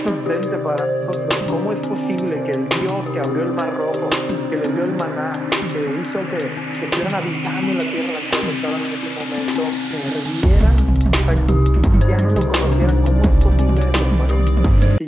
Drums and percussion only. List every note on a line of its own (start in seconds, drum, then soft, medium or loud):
0.08 closed hi-hat medium
0.08 mid tom medium
0.43 closed hi-hat medium
0.78 closed hi-hat medium
1.13 closed hi-hat medium
1.31 snare loud
1.41 mid tom soft
1.46 closed hi-hat medium
1.46 mid tom soft
1.52 mid tom soft
1.83 closed hi-hat medium
2.18 closed hi-hat medium
2.54 closed hi-hat medium
2.71 snare loud
2.81 mid tom soft
2.89 closed hi-hat medium
3.24 closed hi-hat medium
3.59 closed hi-hat medium
3.94 closed hi-hat medium
4.12 snare loud
4.29 closed hi-hat medium
4.29 mid tom medium
4.64 closed hi-hat medium
4.99 closed hi-hat medium
5.34 closed hi-hat medium
5.52 snare loud
5.62 mid tom soft
5.70 closed hi-hat medium
6.05 closed hi-hat medium
6.40 closed hi-hat medium
6.75 closed hi-hat medium
6.92 snare loud
7.03 mid tom soft
7.10 closed hi-hat medium
7.45 closed hi-hat medium
7.80 closed hi-hat medium
8.15 closed hi-hat medium
8.33 snare loud
8.43 mid tom medium
8.50 closed hi-hat medium
8.85 closed hi-hat medium
9.20 closed hi-hat medium
9.48 snare soft
9.55 closed hi-hat medium
10.43 kick loud
10.43 closed hi-hat medium
10.43 mid tom medium
10.61 closed hi-hat medium
10.61 mid tom medium
10.78 closed hi-hat medium
10.88 mid tom medium
10.96 closed hi-hat medium
11.01 closed hi-hat medium
11.06 mid tom medium
11.13 snare loud
11.13 closed hi-hat medium
11.23 shaker soft
11.27 mid tom medium
11.27 shaker soft
11.31 shaker soft
11.36 shaker medium
11.49 closed hi-hat medium
11.49 mid tom medium
11.66 closed hi-hat medium
11.76 mid tom medium
11.84 kick loud
11.84 closed hi-hat medium
11.94 mid tom medium
12.01 closed hi-hat medium
12.19 closed hi-hat medium
12.19 mid tom medium
12.29 shaker soft
12.36 closed hi-hat medium
12.36 mid tom medium
12.41 closed hi-hat medium
12.54 snare loud
12.54 closed hi-hat medium
12.64 mid tom medium
12.71 shaker medium
12.82 mid tom medium
12.89 closed hi-hat medium
13.06 closed hi-hat medium
13.24 kick loud
13.24 closed hi-hat medium
13.24 mid tom medium
13.41 closed hi-hat medium
13.51 mid tom medium
13.59 closed hi-hat medium
13.69 mid tom medium
13.77 closed hi-hat soft
13.82 closed hi-hat medium
13.94 snare loud
13.94 closed hi-hat medium
13.94 mid tom medium
14.04 shaker medium
14.12 mid tom medium
14.29 closed hi-hat medium
14.39 mid tom medium
14.47 closed hi-hat medium
14.57 mid tom medium
14.64 kick loud
14.64 closed hi-hat medium
14.82 closed hi-hat medium
14.82 mid tom medium